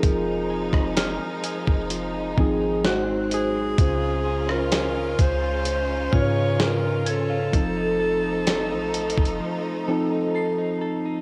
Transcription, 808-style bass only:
X:1
M:4/4
L:1/16
Q:1/4=64
K:Fphr
V:1 name="808-style bass" clef=bass
F,,,3 F,,,2 z2 F,,,3 A,,,6 | D,,6 D,,4 A,,6 | F,,,4- F,,, =A,,,2 F,,, z8 |]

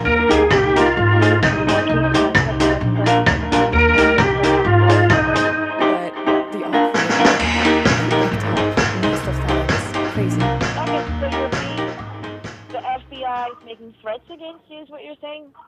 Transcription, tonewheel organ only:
X:1
M:4/4
L:1/8
Q:"Swing" 1/4=131
K:Eb
V:1 name="Tonewheel organ"
B A G F3 E E- | E z6 z | B2 G2 F2 E E- | E z6 z |
z8 | z8 | z8 | z8 |]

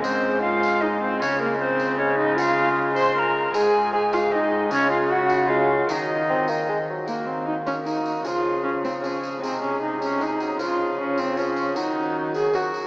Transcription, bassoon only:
X:1
M:3/4
L:1/8
Q:1/4=154
K:Db
V:1 name="Bassoon" clef=bass
A,4 A,2 | A,4 A,2 | A,6 | A,2 A,2 A,2 |
A,3 z A,2 | G,2 C B, A, G, | B,4 B,2 | F,4 F,2 |
A,4 A, G, | F,4 F,2 | G,4 G,2 |]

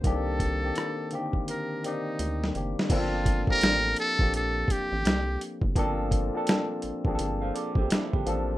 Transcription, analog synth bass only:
X:1
M:4/4
L:1/16
Q:"Swing 16ths" 1/4=84
K:Cphr
V:1 name="Analog synth bass" clef=bass
C,,4 z8 =D,,2 _G,,, z | [K:Gphr] G,,,3 =A,,, A,,,2 z B,,,3 A,,, A,,, C,,2 z _G,,, | G,,,3 z3 =A,,, A,,, G,,,2 z B,,, z G,,, A,,,2 |]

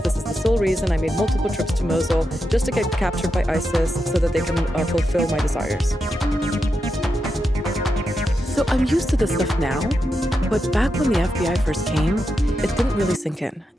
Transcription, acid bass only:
X:1
M:4/4
L:1/16
Q:1/4=146
K:none
V:1 name="Acid bass" clef=bass
_A, z _B, z A, z G, z2 A, B, B, C _E A, A, | F, z _G, z F z _E, z2 F, F, G, F, F, F, F, | F, z _G, z F z _E, z2 F, F, G, F, F, F, F, | _A, z _B, z A, z G, z2 A, A, B, A, A, A, A, |
_A, z _B, z A, z G, z2 A, G, A, A, A, A, A, | F, z3 F _G, _E, z2 F, F, G, F, F, F, F, | F, z3 F _G, _E, z2 F, F, G, F, F, F, F, | _A, z3 A, _B, G, z2 A, A, B, A, A, A, A, |]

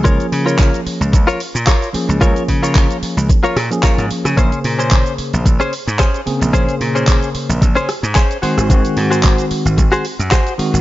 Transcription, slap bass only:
X:1
M:4/4
L:1/16
Q:"Swing 16ths" 1/4=111
K:Db
V:1 name="Slap bass" clef=bass
D,, z D,3 z2 D,, D,, z2 B,, z3 D,, | D,, z D,3 z2 D,, z2 B,, z2 A,, z D, | B,,, z B,,3 z2 B,,, B,,, z2 A,, z3 B,,, | z2 B,,3 z2 B,,, B,,, z2 A,, z3 A,,, |
A,,, z A,,3 z2 A,,, A,,, z2 G,, z3 A,,, |]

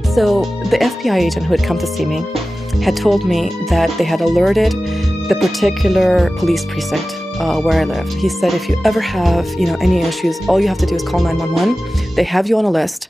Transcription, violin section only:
X:1
M:4/4
L:1/8
Q:"Swing 16ths" 1/4=78
K:Ablyd
V:1 name="Violin section"
[Bb]4 [cc']3 [_c_c']- | [_c_c']4 [ee']4 | [dd']4- [dd'] [cc']3 | [Bb]4 [cc']4 |]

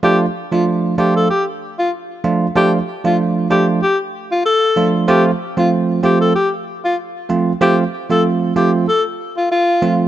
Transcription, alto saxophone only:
X:1
M:4/4
L:1/16
Q:"Swing 16ths" 1/4=95
K:Dm
V:1 name="Alto saxophone"
G z2 F z2 G A G z2 F z4 | G z2 F z2 G z G z2 F A3 z | G z2 F z2 G A G z2 F z4 | G z2 A z2 G z A z2 F F3 z |]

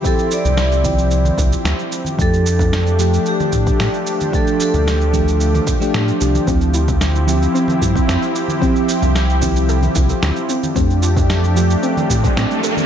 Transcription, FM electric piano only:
X:1
M:4/4
L:1/16
Q:1/4=112
K:Dm
V:1 name="FM electric piano"
[F,CEG]6 [F,CEG] z8 z | [F,A,DG]6 [F,A,DG] z8 z | [F,A,DG]6 [F,A,DG] z4 [F,A,DG] z2 [F,A,DG]2 | [F,CEG]6 [F,CEG] z8 z |
[F,CEG]6 [F,CEG] z8 z | [F,A,DG]6 [F,A,DG] z8 z |]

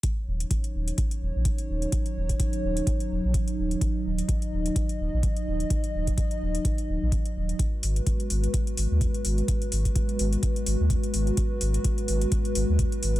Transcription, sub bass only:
X:1
M:4/4
L:1/16
Q:"Swing 16ths" 1/4=127
K:Ebm
V:1 name="Sub bass" clef=bass
z2 E,,, z3 E,,, z3 E,,, B,,, z2 E,,, z | z2 E,,, z3 E,,, z3 E,,, B,,, z2 E,,, z | z2 E,,, z3 E,,, z3 E,,, B,,, z2 E,,, z | z2 E,,, z3 E,,, z3 E,,, B,,, z2 E,,, z |
z2 A,,, z3 A,,, z3 A,,, E,, z2 A,,, z | z2 A,,, z3 A,,, z3 A,,, E,, z2 A,,, z | z2 A,,, z3 A,,, z3 A,,, E,, z2 A,,, z |]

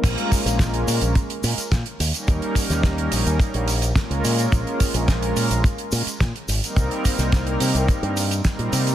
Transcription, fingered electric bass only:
X:1
M:4/4
L:1/16
Q:1/4=107
K:Bbdor
V:1 name="Fingered electric bass" clef=bass
B,,, z2 B,,,3 B,, B,,, z2 B,, z B,, z E,, z | E,, z2 E,,3 B,,, E,, z B,,,3 z D,, B,,2 | B,,, z2 B,,,3 B,, B,,, z2 B,, z B,, z A,,, z | C,, z2 C,,3 C, C,, z G,,3 z B,, C,2 |]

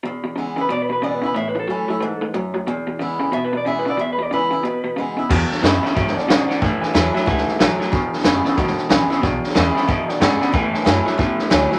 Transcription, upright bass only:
X:1
M:4/4
L:1/8
Q:"Swing" 1/4=183
K:Emix
V:1 name="Upright bass" clef=bass
z8 | z8 | z8 | z8 |
E,, z F,, z G,, z B,, z | A,, z E,, z C,, z A,,, z | E,,, z F,,, z G,,, z A,,, z | B,,, z E,, z F,, z G,, z |
A,, z F,, z E,, z D,, z |]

